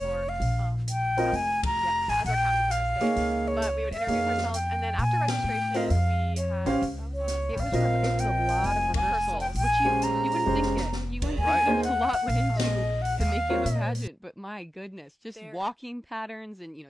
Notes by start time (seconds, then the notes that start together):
Already playing: F1 C#5
0.29 F5
0.40 A#1, open hi-hat
0.88 G5, closed hi-hat
1.17 C4 F4 A#4 D#5, open hi-hat
1.33 F1 G#5, open hi-hat
1.63 A#5, kick, ride
2.08 A1 G#5, open hi-hat
2.25 A#1 G5, open hi-hat
2.71 F5, closed hi-hat
3.00 A#3 D#4 G#4 C#5, muted upright bass stroke, open hi-hat
3.16 C#2, open hi-hat
3.48 C#5
3.62 closed hi-hat
3.91 F2 F5, open hi-hat
4.07 F2 A#3 D#4 G#4 C#5, open hi-hat
4.38 snare
4.54 G5, closed hi-hat
4.98 A#2 G#5, open hi-hat
5.28 G5, snare, ride
5.44 A2
5.74 C4 F4 A#4 D#5 F5, open hi-hat
5.87 F2 E5 F5, open hi-hat
6.36 C#5, closed hi-hat
6.65 A1 C#4 G4 C5 F5, open hi-hat
6.82 C#2, open hi-hat
7.14 C#5
7.28 snare, closed hi-hat
7.56 A1 F5, kick, open hi-hat
7.72 A#1 C4 F4 A#4 D#5, open hi-hat
8.03 snare
8.19 G5, closed hi-hat
8.49 open hi-hat
8.63 F1 G#5, open hi-hat
8.94 G#5, kick, ride
9.40 G5, open hi-hat
9.55 A#1 G#5, open hi-hat
9.85 G#3 C#4 G4 C5
10.02 A#5, closed hi-hat
10.32 open hi-hat
10.46 F1 G#3 C#4 G4 C5
10.62 snare
10.77 snare
10.92 snare
11.22 kick, crash
11.38 D#2 G#5
11.67 A#3 D#4 G#4 C5
11.83 F#5, closed hi-hat
12.13 muted upright bass stroke, open hi-hat
12.27 A#1 F5, open hi-hat
12.57 D#5, snare, ride
13.02 F#5, open hi-hat
13.19 D#2 F5, open hi-hat
13.49 C4 F4 A#4 C#5
13.65 A#2, closed hi-hat
13.95 open hi-hat